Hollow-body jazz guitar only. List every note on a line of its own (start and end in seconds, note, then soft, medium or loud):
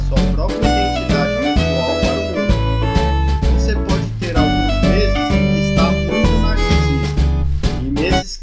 0.63 0.95 D4 medium
0.95 1.09 B3 medium
1.11 1.42 G#3 medium
1.42 1.56 D4 medium
1.57 2.31 B3 medium
2.37 2.51 G#3 medium
2.51 2.82 E3 medium
2.83 3.29 E3 medium
4.37 4.70 D4 medium
4.70 4.83 B3 medium
4.83 5.15 G3 medium
5.15 5.30 D4 medium
5.30 6.05 G3 medium
6.11 6.26 A3 medium
6.26 6.57 E3 medium
6.59 7.01 E3 medium
8.10 8.23 C#4 medium